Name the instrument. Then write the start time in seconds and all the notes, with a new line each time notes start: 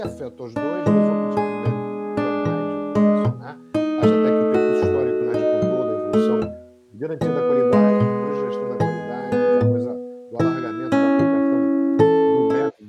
steel-string acoustic guitar
0.05 E2
0.56 D4
0.86 E3 G#3
1.37 G#4
1.65 B2
2.17 D4
2.45 E3
2.95 G#3
3.25 B2
3.74 D#4
4.02 F#3 A3
4.54 F#4
4.82 F#2
5.34 D#4
5.62 F#3
6.13 A3
6.42 E2
7.21 E3 B3
7.73 G#3
8.00 B2
8.80 E3 G#4
9.32 B3
9.61 A2
10.39 E3 E4
10.92 C#4
11.19 E3
11.99 E3 A4
12.50 E4